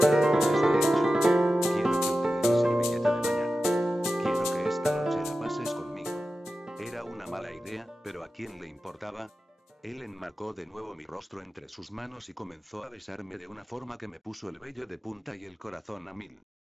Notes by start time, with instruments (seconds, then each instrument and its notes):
Already playing: kora C4 F4 G4 C5 D5 F5
0.01 kora D3 A4, shaker
0.12 kora A#4
0.21 kora C5, shaker
0.33 kora E4
0.41 kora F4, shaker
0.54 kora G4
0.63 kora F4 A4
0.74 kora A#4
0.82 kora E4, shaker
0.93 kora F4
1.04 kora G4
1.15 kora E4
1.22 kora F3 A4, shaker
1.63 kora G4, shaker
1.85 kora C4
1.93 shaker
2.02 shaker
2.24 kora A4
2.43 kora A#2, shaker
2.65 kora C5
2.83 shaker
3.05 kora D4
3.24 kora A#4, shaker
3.65 kora F3 A4, shaker
4.04 kora G4, shaker
4.25 kora C4
4.35 shaker
4.45 shaker
4.65 kora A4
4.85 kora D3, shaker
5.06 kora E4
5.25 shaker
5.45 kora F4
5.66 kora D4, shaker
6.05 kora F3 A4, shaker
6.46 kora G4, shaker
6.67 kora C4
6.76 shaker
6.86 shaker
7.06 kora A4
7.26 kora A#2, shaker
7.48 kora C5
7.66 shaker
7.88 kora D4
8.06 kora A#4, shaker
8.46 kora F3, shaker
8.77 kora C5, shaker
8.87 kora D5, shaker
8.98 kora E5
9.08 kora C4 D5
9.18 kora C5
9.28 kora D5, shaker
9.39 kora E5
9.48 kora D5
9.58 kora C5, shaker
9.67 kora D3 A#4, shaker
9.79 kora A4
9.89 kora A#4
9.99 kora A4
10.07 kora G4, shaker
10.17 kora F4, shaker
10.28 kora F4 G4
10.38 kora F4
10.48 kora E4
10.58 kora D4, shaker
10.69 kora E4
10.78 kora F4, shaker